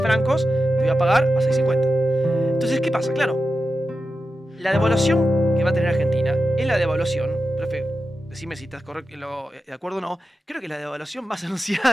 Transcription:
<<
  \new Staff \with { instrumentName = "Clarinet" } { \time 3/4 \key c \major \tempo 4 = 38 c''2~ c''8 r8 | c''2. | }
  \new Staff \with { instrumentName = "Harp" } { \time 3/4 \key c \major <c g'>8 c'8 <c' g'>8 e8 <c' g'>8 c'8~ | c'2. | }
  \new Staff \with { instrumentName = "Harp" } { \clef bass \time 3/4 \key c \major r2. | <c, g, e g c' e'>2. | }
>>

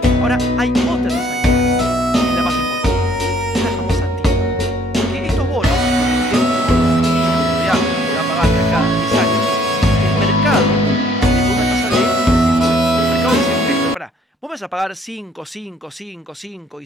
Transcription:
<<
  \new Staff \with { instrumentName = "Harmonica" } { \time 4/4 \key e \major \tempo 4 = 86 r4. fis''4 e''8 dis''4 | ais'2 r2 | fis''4 e''4 e''4 cis''4 | b'8 cis''2. r8 |
fis''4 e''4 e''4 cis''4 | }
  \new Staff \with { instrumentName = "Harmonium" } { \time 4/4 \key e \major r1 | r1 | r1 | r1 |
<b fis' cis'' fis''>4. <e e' gis' cis''>2~ <e e' gis' cis''>8 | }
  \new Staff \with { instrumentName = "Overdriven electric guitar" } { \time 4/4 \key e \major r1 | r1 | b8 dis'8 cis''8 e,8 e'8 cis'8 b8 cis'8 | a,8 cis'8 e'8 b8 gis,8 cis'8 b8 cis'8 |
b8 dis'8 cis''8 e,8 b'8 cis'8 b8 cis'8 | }
  \new Staff \with { instrumentName = "Steel-string acoustic guitar" } { \time 4/4 \key e \major <b, dis fis b dis' b'>8 <fis b dis' b'>8 <fis b dis' b'>8 <fis b dis' b'>8 <b, dis fis b dis' b'>8 <fis b b'>8 <fis b dis' b'>8 <fis b dis' b'>8 | <fis cis' fis' ais'>8 <cis' fis' ais'>8 <fis cis' fis' ais'>8 <cis' fis' ais'>8 <fis cis' fis' ais'>8 <cis' fis' ais'>8 <fis cis' fis' ais'>8 <cis' fis' ais'>8 | <b, dis fis cis' dis' b'>8 <fis cis' dis' b'>8 <b, dis fis cis' b'>8 <cis' gis' b'>8 <gis cis' gis' b'>8 <cis' gis' b'>8 <e gis cis' gis' b'>8 <cis' gis' b'>8 | <a cis' e' b'>8 <cis' e' b'>8 <a cis' e' b'>8 <cis' e' b'>8 <gis b e' b'>8 <gis b e' b'>8 <gis, cis gis b e' b'>8 <gis b e' b'>8 |
<b, dis fis cis' dis' b'>8 <fis cis' dis' b'>8 <b, dis fis cis' b'>8 <cis' gis' b'>8 <gis cis' gis' b'>8 <cis' gis' b'>8 <e gis cis' gis' b'>8 <cis' gis' b'>8 | }
  \new Staff \with { instrumentName = "Picked electric bass" } { \clef bass \time 4/4 \key e \major b,,2 b,,8 b,,4. | fis,,2 fis,,8 fis,,4. | b,,4 b,16 r16 e,2 r8 | a,,4 a,8 r8 gis,,2 |
b,,4 b,16 r16 e,2 r8 | }
  \new DrumStaff \with { instrumentName = "Drums" } \drummode { \time 4/4 <hh bd>8 hh8 <hh sn>8 hh8 <hh bd>8 hh8 <hh sn>8 hh8 | <hh bd>8 hh8 <hh sn>8 <hh bd>8 <hh bd>8 hh8 <hh sn>8 <hh bd>8 | <cymc bd>4 <hh sn>16 sn16 bd8 hh16 sn8. <hh sn>4 | <hh bd>4 <hh sn>4 <hh bd>8 sn8 <hh sn>4 |
<hh bd>4 <hh sn>8 bd8 hh4 <hh sn>4 | }
>>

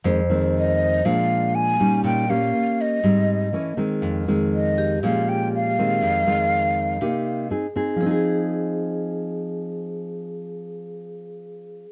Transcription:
<<
  \new Staff \with { instrumentName = "Flute" } { \time 4/4 \key f \minor \tempo 4 = 121 r4 ees''4 f''4 aes''4 | g''8 f''4 ees''2 r8 | r4 ees''4 f''8 g''8 f''4~ | f''2. r4 |
r1 | r1 | }
  \new Staff \with { instrumentName = "Vibraphone" } { \time 4/4 \key f \minor c''4. r2 r8 | r1 | r4. g'4 r4. | r1 |
aes'1~ | aes'1 | }
  \new Staff \with { instrumentName = "Nylon-string guitar" } { \time 4/4 \key f \minor << { f,2 bes,2 | bes,4 r4 aes,4 r4 | f,2 bes,2 | f,2 c4 r4 |
<f c' ees' aes'>1~ | <f c' ees' aes'>1 | } \\ { <ees aes c'>8 <ees aes c'>4. <f aes d'>4. <g des' ees'>8~ | <g des' ees'>8 <bes des' g'>4. <g c' ees'>4 <e a cis'>8 <dis gis c'>8~ | <dis gis c'>8 <ees aes c'>4. <f aes des'>4. <ees aes c'>8~ | <ees aes c'>8 <ees aes c'>4. <bes ees' g'>4 <c' ees' aes'>8 <c' ees' aes'>8~ |
<c' ees' aes'>8 r2. r8 | r1 | } >> }
>>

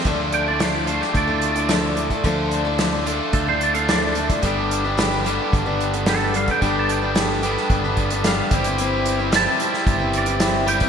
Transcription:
<<
  \new Staff \with { instrumentName = "Clean electric guitar" } { \time 4/4 \key d \dorian \tempo 4 = 110 r8 g''16 d''16 f''16 d''16 c''16 g'16 d''2 | r2 a'16 c''16 d''16 f''16 d''4~ | d''2 r4 a'8 f''16 g''16~ | g''16 a''16 g''8 r2 f''8 d''8~ |
d''8 g''8 a''4. d''4 g''8 | }
  \new Staff \with { instrumentName = "Steel-string acoustic guitar" } { \time 4/4 \key d \dorian <d f a d' a'>8. <a d' e' a'>16 <d f a d' e' a'>8 <a d' a'>8. <a d' e' a'>8 <a d' e' a'>16 <d f a d' e' a'>8 <a d' e' a'>16 <a d' e' a'>16 | <d f a d' a'>8. <a d' e' a'>16 <d f a d' e' a'>16 <a d' e' a'>16 <a d' a'>8. <a d' e' a'>8 <a d' e' a'>16 <d f a d' e' a'>8 <a d' e' a'>16 <a d' e' a'>16 | <g d' a' b'>8. <d' a' b'>16 <g d' a' b'>8 <g d' a' b'>8. <d' a' b'>8 <d' a' b'>16 <g d' a' b'>8 <g d' a' b'>16 <d' a' b'>16 | <g d' a' b'>8. <d' a' b'>16 <g d' a' b'>8 <g d' a' b'>8. <d' a' b'>8 <d' a' b'>16 <g d' a' b'>8 <g c' e' b'>16 <c' e' b'>16 |
<g c' e' b'>8. <c' e' b'>16 <g c' e' b'>16 <c' e' b'>16 <g c' e' b'>8. <c' e' b'>8 <c' e' b'>16 <g c' e' b'>8 <g c' e' b'>16 <c' e' b'>16 | }
  \new Staff \with { instrumentName = "Overdriven electric guitar" } { \time 4/4 \key d \dorian <d a d' f'>4. <d a d' f'>2~ <d a d' f'>8 | <d a d' f'>4. <d a d' f'>2~ <d a d' f'>8 | <g, d g b d' g'>4. <g, d g b d' g'>2~ <g, d g b d' g'>8 | <g, d g b d' g'>4. <g, d g b d' g'>2 <g c' e' g'>8~ |
<g c' e' g'>4 <g c' e' g'>2~ <g c' e' g'>8 <g c' e' g'>8 | }
  \new Staff \with { instrumentName = "Fingered electric bass" } { \clef bass \time 4/4 \key d \dorian d,2 d,2 | d,2 d,2 | g,,2 g,,2 | g,,2 g,,4. g,,8~ |
g,,4. r8 g,,2 | }
  \new DrumStaff \with { instrumentName = "Drums" } \drummode { \time 4/4 <hh bd>8 hh8 <hh sn>8 hh16 sn16 <hh bd>8 hh16 hh16 <hh sn>8 hh16 <hh bd>16 | <hh bd>8 hh8 <hh sn>8 hh8 <hh bd>8 hh16 hh16 <hh sn>8 hh16 <hh bd>16 | <hh bd>8 hh8 <hh sn>8 hh8 <hh bd>8 hh16 hh16 <hh sn>8 hh16 <hh bd>16 | <hh bd>8 hh8 <hh sn>8 hh16 sn16 <hh bd>8 <hh bd>16 hh16 <hh sn>8 <hh bd>16 hh16 |
hh8 hh8 <hh sn>8 hh16 sn16 <hh bd>8 hh16 hh16 <hh sn>8 hh16 <hh bd>16 | }
>>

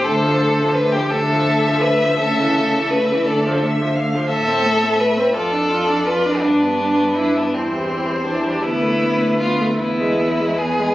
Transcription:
<<
  \new Staff \with { instrumentName = "Violin" } { \time 6/8 \key d \dorian \tempo 4. = 55 c''4. e''4.~ | e''4. d''8 e''8 f''8 | e''4. d''4. | b'4. c''4. |
b'4. b'4. | }
  \new Staff \with { instrumentName = "Violin" } { \time 6/8 \key d \dorian a'4 b'16 g'16 a'4 b'8 | a'4 b'8 a'8 r4 | a'4 b'8 a'4 b'8 | d'4 e'16 d'16 c'4 d'8 |
e'4 f'8 e'4 gis'8 | }
  \new Staff \with { instrumentName = "Viola" } { \time 6/8 \key d \dorian a16 f16 a16 f16 a16 f16 a16 f16 a16 f16 a16 f16 | a16 e16 a16 e16 a16 e16 a16 f16 a16 f16 a16 f16 | a16 c'16 a16 c'16 a16 c'16 f'16 d'16 f'16 d'16 f'16 d'16 | d'16 b16 d'16 b16 d'16 b16 e16 g16 e16 g16 e16 g16 |
b16 a16 b16 a16 b16 a16 b16 gis16 b16 gis16 b16 gis16 | }
  \new Staff \with { instrumentName = "Cello" } { \clef bass \time 6/8 \key d \dorian d4. d4. | cis4. d4. | a,4. f,4. | g,4. e,4. |
d,4. e,4. | }
>>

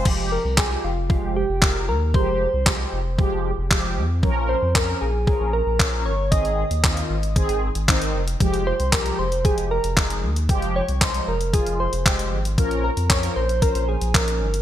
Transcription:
<<
  \new Staff \with { instrumentName = "Soft synth lead" } { \time 4/4 \key f \minor \tempo 4 = 115 r8 bes'8 aes'8 f'8 f'8 g'4 bes'8 | c''2 r2 | r8 c''8 bes'8 aes'8 aes'8 bes'4 des''8 | ees''2 r2 |
r8 c''8 bes'8 c''8 aes'8 bes'4 r8 | r8 des''8 c''8 bes'8 aes'8 c''4 r8 | r8 bes'8 des''8 c''8 bes'8 aes'8 bes'4 | }
  \new Staff \with { instrumentName = "Analog polysynth" } { \clef bass \time 4/4 \key f \minor <f aes g'>8 r8 <f aes g'>8 r8 <f aes g'>8 r8 <f aes bes'>8 r8 | <f aes g'>8 r8 <f aes g'>8 r8 <f aes g'>8 r8 <f aes g'>8 r8 | <f des' bes'>8 r8 <f des' bes'>8 r8 <f des' bes'>8 r8 <f des' bes'>8 r8 | <ees c' aes'>8 r8 <ees c' f'>8 r8 <ees c' aes'>8 r8 <ees c' ees'>8 r8 |
<f aes g'>8 r8 <f aes g'>8 r8 <f aes g'>8 r8 <f aes ees'>8 r8 | <f aes g'>8 r8 <f aes ees'>8 r8 <f aes f'>8 r8 <f aes g'>8 r8 | <f des' bes'>8 r8 <f des' bes'>8 r8 <f des' c''>8 r8 <f des' ees'>8 r8 | }
  \new Staff \with { instrumentName = "Sub bass" } { \clef bass \time 4/4 \key f \minor f,,8. c,8. f,,8. f,,8 f,,8. ees,8 | f,,8. c,8. f,,8. f,,8 f,,8. f,8 | bes,,8. f,8. bes,,8. bes,,8 bes,,8. g,,8 | aes,,8. ees,8. aes,,8. aes,,8 aes,,8. f,,8 |
f,,8. c,8. f,,8. f,,8 f,,8. ees,8 | f,,8. c,8. f,,8. f,,8 f,,8. aes,,8 | bes,,8. f,8. bes,,8. bes,,8 bes,,8. g,,8 | }
  \new DrumStaff \with { instrumentName = "Drums" } \drummode { \time 4/4 <cymc bd>4 <hc bd>4 bd4 <hc bd>4 | bd4 <hc bd>4 bd4 <hc bd>4 | bd4 <hc bd>4 bd4 <hc bd>4 | <hh bd>16 hh8 hh16 <hc hh bd>16 hh8 hh16 <hh bd>16 hh8 hh16 <hc hh bd>16 hh8 hh16 |
<hh bd>16 hh8 hh16 <hc hh bd>16 hh8 hh16 <hh bd>16 hh8 hh16 <hc hh bd>16 hh8 hh16 | <hh bd>16 hh8 hh16 <hc hh bd>16 hh8 hh16 <hh bd>16 hh8 hh16 <hc hh bd>16 hh8 hh16 | <hh bd>16 hh8 hh16 <hc hh bd>16 hh8 hh16 <hh bd>16 hh8 hh16 <hc hh bd>16 hh8 hh16 | }
>>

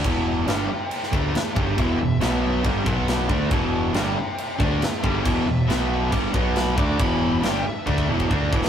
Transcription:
<<
  \new Staff \with { instrumentName = "Lead electric guitar" } { \time 4/4 \key b \dorian \tempo 4 = 138 e''8 r8 <e'' g''>8 <e'' g''>8 <e'' g''>8 <gis' e''>8 <gis' e''>8 <gis' e''>8 | e''2 r2 | r4 <e'' g''>8 <e'' g''>8 <e'' g''>8 <gis' e''>8 <gis' e''>8 <gis' e''>8 | e''2 r4 b''8 d'''8 |
b''4 g''8 e''4 r4. | }
  \new Staff \with { instrumentName = "Distorted electric guitar" } { \clef bass \time 4/4 \key b \dorian <e, b, e>4 <g, d g>8 r4 <d a d'>8 r8 <g, d g>8 | <e, b, e>8 <e, b,>8 <b, fis b>4 <g, d g>8 <b, fis b>4 <d a d'>8 | <e, b, e>4 <g, d g>8 r4 <d a d'>8 r8 <g, d g>8 | <e, b, e>8 <e, b,>8 <b, fis b>4 <g, d g>8 <b, fis b>4 <d a d'>8 |
<e, b, e>4 <g, d g>8 r8 <d a d'>8 <e, b, e>8 <d a d'>8 <e, b, e>8 | }
  \new Staff \with { instrumentName = "Distorted electric guitar" } { \clef bass \time 4/4 \key b \dorian r1 | <e, b, e>8 <e, b,>8 <b, fis b>4 <g, d g>8 <b, fis b>4 <d a d'>8 | <e, b, e>4 <g, d g>8 r4 <d a d'>8 r8 <g, d g>8 | <e, b, e>8 <e, b,>8 <b, fis b>4 <g, d g>8 <b, fis b>4 <d a d'>8 |
<e, b, e>4 <g, d g>8 r8 <d a d'>8 <e, b, e>8 <d a d'>8 <e, b, e>8 | }
  \new Staff \with { instrumentName = "Overdriven electric guitar" } { \clef bass \time 4/4 \key b \dorian <e, b, e>4 <g, d g>8 r4 <d a d'>8 r8 <g, d g>8 | <e, b, e>8 <e, b,>8 <b, fis b>4 <g, d g>8 <b, fis b>4 <d a d'>8 | <e, b, e>4 <g, d g>8 r4 <d a d'>8 r8 <g, d g>8 | <e, b, e>8 <e, b,>8 <b, fis b>4 <g, d g>8 <b, fis b>4 <d a d'>8 |
<e, b, e>4 <g, d g>8 r8 <d a d'>8 <e, b, e>8 <d a d'>8 <e, b, e>8 | }
  \new Staff \with { instrumentName = "Picked electric bass" } { \clef bass \time 4/4 \key b \dorian e,,4 g,,8 r4 d,8 r8 g,,8 | e,,8 e,,8 b,,4 g,,8 b,,4 d,8 | e,,4 g,,8 r4 d,8 r8 g,,8 | e,,8 e,,8 b,,4 g,,8 b,,4 d,8 |
e,,4 g,,8 r8 d,8 e,,8 d,8 e,,8 | }
  \new DrumStaff \with { instrumentName = "Drums" } \drummode { \time 4/4 <cymc bd>4 <cymc sn>4 cymc16 sn16 bd8 <cymc sn>8 bd8 | <cymc bd>4 <cymc sn>4 <cymc bd>8 bd8 <cymc sn>8 bd8 | <cymc bd>4 <cymc sn>4 cymc8 bd8 <cymc sn>8 bd8 | <cymc bd>4 <cymc sn>4 <cymc bd>8 bd8 <cymc sn>8 bd8 |
<cymc bd>4 <cymc sn>4 bd16 bd8 bd16 bd8 bd16 sn16 | }
>>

